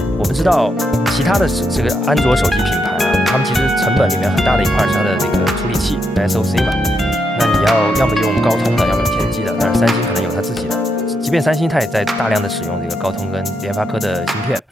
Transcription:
Already playing: fingered electric bass A#1, analog synth pad C3 F3 A#3 D4 A4, tine electric piano A#3 D4 A4
0.00 tine electric piano C5
0.24 kick, cabasa
0.38 fingered electric bass A#1, cabasa
0.52 cabasa
0.77 tine electric piano A#3 D4 A4, cabasa
0.81 tine electric piano C5
0.93 fingered electric bass A#2, cabasa
1.07 kick, clap, cabasa
1.21 cabasa
1.34 fingered electric bass F2, kick, cabasa
1.49 cabasa
1.62 cabasa
1.76 fingered electric bass F1, cabasa
1.89 cabasa
2.03 cabasa
2.15 fingered electric bass F#1, analog synth pad C#3 F#3 G#3 G#5, tine electric piano G#3 F#4 G#4, pedal steel guitar F5, kick, high conga, cabasa
2.20 tine electric piano A#4
2.32 muted conga
2.45 kick, cabasa
2.52 pedal steel guitar G#5
2.59 fingered electric bass F#1, pedal steel guitar F#5, high conga, cabasa
2.72 cabasa
2.85 muted conga
2.97 tine electric piano G#3 F#4 G#4, pedal steel guitar G#5, low conga, cabasa
3.02 tine electric piano A#4
3.14 fingered electric bass F#2, high conga, cabasa
3.27 clap, muted conga, cabasa
3.55 fingered electric bass F#1, pedal steel guitar F#5, kick, high conga, low conga, cabasa
3.69 cabasa
3.82 muted conga, cabasa
3.96 fingered electric bass F#2, high conga
4.10 cabasa
4.23 muted conga, cabasa
4.35 fingered electric bass F#1, tine electric piano G#3 F4 F#4, pedal steel guitar F5, kick, high conga, cabasa
4.40 tine electric piano A#4
4.65 pedal steel guitar C#5, kick, cabasa
4.79 fingered electric bass F#1, muted conga, high conga, low conga, cabasa
4.92 cabasa
5.17 tine electric piano G#3 F4 F#4, muted conga, low conga, cabasa
5.22 tine electric piano A#4
5.34 fingered electric bass F#2, high conga, cabasa
5.48 kick, clap, cabasa
5.74 fingered electric bass F#1, kick, muted conga, high conga, cabasa
5.89 cabasa
6.02 cabasa
6.16 fingered electric bass F#2, muted conga, high conga
6.30 cabasa
6.44 cabasa
6.55 fingered electric bass C#2, tine electric piano F3 C#4 D#4, analog synth pad F3 D#4 D#5, pedal steel guitar G5, kick, high conga, cabasa
6.59 tine electric piano C5
6.72 muted conga
6.85 kick, cabasa
6.99 fingered electric bass C#2, pedal steel guitar F5, high conga, cabasa
7.13 muted conga, cabasa
7.38 tine electric piano F3 C#4 D#4, pedal steel guitar D#5, low conga, cabasa
7.43 tine electric piano C#5
7.54 fingered electric bass G#1, high conga, cabasa
7.68 pedal steel guitar C#5, clap, muted conga, cabasa
7.95 fingered electric bass C#2, kick, high conga, low conga, cabasa
8.09 muted conga, cabasa
8.16 pedal steel guitar C#5
8.23 pedal steel guitar C5, cabasa
8.37 fingered electric bass A#2, high conga
8.50 analog synth pad C3 A#3 D4 A4, cabasa
8.64 muted conga, cabasa
8.75 fingered electric bass A#1, tine electric piano A#3 D4 A4, pedal steel guitar D5, kick, high conga, cabasa
8.80 tine electric piano C5
8.92 cabasa
9.05 kick, muted conga, cabasa
9.20 fingered electric bass A#1, high conga, low conga, cabasa
9.33 cabasa
9.47 cabasa
9.58 tine electric piano A#3 D4 A4, muted conga, low conga, cabasa
9.63 tine electric piano C5
9.75 fingered electric bass A#2, high conga, cabasa
9.88 clap, cabasa
10.02 muted conga, cabasa
10.16 high conga, cabasa
10.30 cabasa
10.44 cabasa
10.57 muted conga, high conga
10.69 tine electric piano A#3 D4 A4 C5, cabasa
10.85 cabasa
10.96 analog synth pad C#3 F#3 G#3 A#3 F5, tine electric piano A#3 F#4 G#4, cabasa
11.00 tine electric piano F5
11.26 cabasa
11.40 cabasa
11.53 cabasa
11.81 cabasa
11.95 cabasa
12.08 clap, cabasa
12.36 cabasa
12.50 cabasa
12.63 cabasa
12.90 cabasa
13.04 cabasa
13.18 cabasa
13.46 cabasa
13.60 cabasa
13.73 cabasa
14.01 cabasa
14.15 cabasa
14.28 clap, cabasa
14.56 cabasa

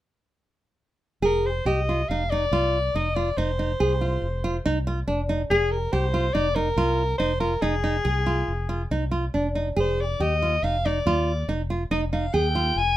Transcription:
1.22 fretless electric bass F1, nylon-string guitar G#4, soprano saxophone A#4
1.46 soprano saxophone C5
1.65 fretless electric bass C2, nylon-string guitar G4, soprano saxophone D#5
1.89 nylon-string guitar F4
2.08 fretless electric bass F1, nylon-string guitar D#4, soprano saxophone F5
2.30 nylon-string guitar D#4, soprano saxophone D5
2.51 fretless electric bass C2, nylon-string guitar F4
2.94 fretless electric bass F1, nylon-string guitar D#4, soprano saxophone D#5
3.15 nylon-string guitar F4, soprano saxophone D5
3.37 fretless electric bass F1, nylon-string guitar D#4, soprano saxophone C5
3.59 nylon-string guitar D#4
3.80 fretless electric bass C2, nylon-string guitar G#4
4.01 nylon-string guitar F4
4.22 fretless electric bass F1
4.44 nylon-string guitar F4
4.66 fretless electric bass C2, nylon-string guitar D#4
4.87 nylon-string guitar F4
5.07 fretless electric bass F1, nylon-string guitar D4
5.29 nylon-string guitar D#4
5.50 fretless electric bass F1, soprano saxophone G#4, nylon-string guitar G#4
5.71 soprano saxophone A#4
5.92 fretless electric bass C2, nylon-string guitar G4, soprano saxophone C5
6.14 nylon-string guitar F4
6.33 fretless electric bass F1, nylon-string guitar D#4, soprano saxophone D5
6.55 nylon-string guitar D#4, soprano saxophone A#4
6.76 fretless electric bass C2, nylon-string guitar F4
7.18 fretless electric bass F1, nylon-string guitar D#4, soprano saxophone C5
7.40 nylon-string guitar F4, soprano saxophone A#4
7.61 fretless electric bass F1, nylon-string guitar D#4, soprano saxophone G#4
7.84 nylon-string guitar D#4
8.05 fretless electric bass C2, nylon-string guitar G#4
8.26 nylon-string guitar F4
8.48 fretless electric bass F1
8.69 nylon-string guitar F4
8.91 fretless electric bass C2, nylon-string guitar D#4
9.11 nylon-string guitar F4
9.34 fretless electric bass F1, nylon-string guitar D4
9.55 nylon-string guitar D#4
9.76 fretless electric bass F1, nylon-string guitar G#4, soprano saxophone C5
10.01 soprano saxophone D5
10.20 fretless electric bass D#2, nylon-string guitar G4, soprano saxophone D#5
10.42 nylon-string guitar F4
10.63 fretless electric bass F1, nylon-string guitar D#4, soprano saxophone F5
10.86 nylon-string guitar D#4, soprano saxophone D5
11.06 fretless electric bass D#2, nylon-string guitar F4
11.48 fretless electric bass F1, nylon-string guitar D#4
11.70 nylon-string guitar F4
11.91 fretless electric bass F1, nylon-string guitar D#4, soprano saxophone D#5
12.13 nylon-string guitar D#4, soprano saxophone F5
12.33 fretless electric bass D#2, nylon-string guitar G#4, soprano saxophone G5
12.55 nylon-string guitar F4
12.76 fretless electric bass F1, soprano saxophone G#5

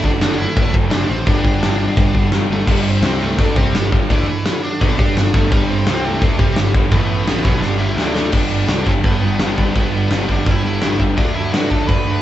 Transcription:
Already playing: distorted electric guitar D3, overdriven electric guitar F#3 A3 D4 A4
0.04 picked electric bass F#1, lead electric guitar D4 D5, kick
0.21 picked electric bass F#1, lead electric guitar D4 D5, snare, crash
0.38 lead electric guitar E4 E5
0.56 picked electric bass F#1, kick, crash
0.74 picked electric bass F#1, kick
0.91 picked electric bass F#1, lead electric guitar D4 D5, snare, crash
1.08 picked electric bass A1, lead electric guitar C4 C5
1.26 picked electric bass G1, distorted electric guitar G2 D3, overdriven electric guitar G3 B3 D4 G4, lead electric guitar D4 D5, kick, crash
1.45 kick
1.62 picked electric bass G1, snare, crash
1.97 picked electric bass G1, kick, crash
2.14 picked electric bass G1, kick
2.32 picked electric bass G1, snare, crash
2.50 picked electric bass G1, lead electric guitar A3
2.54 lead electric guitar A4
2.67 picked electric bass G1, overdriven electric guitar G2 D3 G3, lead electric guitar G3, kick, crash
2.72 lead electric guitar G4
2.88 lead electric guitar C4 C5
3.02 picked electric bass C2, overdriven electric guitar C3 G3 C4, snare, crash
3.22 lead electric guitar A3 A4
3.38 picked electric bass D2, overdriven electric guitar D3 A3 D4, kick, crash
3.56 picked electric bass C2, overdriven electric guitar C3 G3 C4, lead electric guitar G3 G4, kick
3.74 picked electric bass G1, overdriven electric guitar G2 D3, snare, crash
3.92 picked electric bass G1, overdriven electric guitar G2 D3 G3, kick
4.10 picked electric bass D2, overdriven electric guitar D3 A3 D4, lead electric guitar E3 E4, kick, crash
4.45 snare, crash
4.63 lead electric guitar D4 D5
4.81 picked electric bass B1, overdriven electric guitar B2 F#3 B3, lead electric guitar D4 D5, kick, crash
4.98 picked electric bass G2, overdriven electric guitar G3 D4 G4, kick
5.16 picked electric bass G1, overdriven electric guitar G2 D3, snare, crash
5.34 picked electric bass G1, overdriven electric guitar G2 D3 G3, lead electric guitar A3 A4, kick
5.51 picked electric bass G1, overdriven electric guitar G2 D3 G3, lead electric guitar G3 G4, kick, crash
5.70 lead electric guitar C4 C5
5.86 picked electric bass C2, overdriven electric guitar C3 G3 C4, snare, crash
6.05 lead electric guitar A3 A4
6.22 picked electric bass D2, overdriven electric guitar D3 A3 D4, kick, crash
6.37 picked electric bass C2, overdriven electric guitar C3 G3 C4, lead electric guitar G3 G4, kick
6.56 picked electric bass G1, overdriven electric guitar G2 D3, snare, crash
6.74 picked electric bass G1, overdriven electric guitar G2 D3 G3, kick
6.91 picked electric bass A1, overdriven electric guitar A2 E3 A3, lead electric guitar B3 B4, kick, crash
7.27 snare, crash
7.43 picked electric bass B1, overdriven electric guitar B2 F#3 B3, lead electric guitar E3 E4, kick
7.61 picked electric bass G1, overdriven electric guitar G2 D3 G3, lead electric guitar D4 D5, snare
7.79 lead electric guitar E4 E5
7.96 picked electric bass D2, overdriven electric guitar D3 A3 D4, snare
8.14 lead electric guitar A3 A4, snare
8.32 picked electric bass G1, overdriven electric guitar G2 D3 G3 B3 D4, lead electric guitar D4 D5, kick, crash
8.50 overdriven electric guitar G2 D3 G3 B3 D4
8.67 picked electric bass C2, overdriven electric guitar G2 D3 G3 B3 D4, snare, crash
8.86 picked electric bass G1, overdriven electric guitar G2 D3 G3 B3 D4, lead electric guitar C4 C5, kick
9.04 picked electric bass G1, overdriven electric guitar G2 D3 G3 B3 D4, lead electric guitar B3 B4, kick, crash
9.22 picked electric bass G1, overdriven electric guitar G2 D3 G3 B3 D4
9.39 picked electric bass G1, overdriven electric guitar G2 D3 G3 B3 D4, snare, crash
9.58 picked electric bass G1, overdriven electric guitar G2 D3 G3 B3 D4, kick
9.75 picked electric bass G1, overdriven electric guitar G2 D3 G3 B3 D4, lead electric guitar B3 B4, kick, crash
9.93 overdriven electric guitar G2 D3 G3 B3 D4
10.11 picked electric bass G1, overdriven electric guitar G2 D3 G3 B3 D4, snare, crash
10.28 picked electric bass G1, overdriven electric guitar G2 D3 G3 B3 D4, lead electric guitar D4 D5, kick
10.45 picked electric bass G1, overdriven electric guitar G2 D3 G3 B3 D4, kick, crash
10.50 lead electric guitar E4 E5
10.63 picked electric bass G1, overdriven electric guitar G2 D3 G3 B3 D4
10.81 picked electric bass G1, overdriven electric guitar G2 D3 G3 B3 D4, snare, crash
10.98 picked electric bass G1, overdriven electric guitar G2 D3 G3 B3 D4, kick
11.16 picked electric bass D2, overdriven electric guitar D3 F#3 A3 D4, lead electric guitar D4 D5, kick, crash
11.34 overdriven electric guitar D3 F#3 A3 D4, lead electric guitar E4 E5
11.52 picked electric bass G2, overdriven electric guitar D3 F#3 A3 D4, lead electric guitar F#4 F#5, snare, crash
11.70 picked electric bass D2, overdriven electric guitar D3 F#3 A3 D4, lead electric guitar A4 A5, kick
11.87 picked electric bass D2, overdriven electric guitar D3 F#3 A3 D4, lead electric guitar B4 B5, kick, crash
12.06 picked electric bass D2, overdriven electric guitar D3 F#3 A3 D4

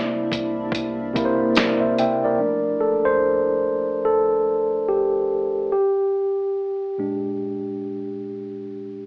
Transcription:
Already playing: tine electric piano C3 A#3 E4 C5 D5 E5, ambient pad C3 A#3 D4 E4
0.32 sub bass C2, kick, closed hi-hat
0.72 kick, closed hi-hat
1.13 tine electric piano C3 A#3 E4, kick, closed hi-hat
1.19 tine electric piano A#4
1.25 tine electric piano C5
1.55 sub bass A#1, tine electric piano D5, finger snap, snare, closed hi-hat, tambourine
1.60 tine electric piano A#4
1.80 tine electric piano C5 E5
1.98 sub bass E1, tine electric piano E5 G5, closed hi-hat
2.24 tine electric piano A#4 D5
2.39 tine electric piano F3 A3 D4
2.81 tine electric piano A4
3.05 tine electric piano C5
4.05 tine electric piano A4
4.88 tine electric piano G4
5.72 tine electric piano G4
6.98 tine electric piano A#2 G#3 D4

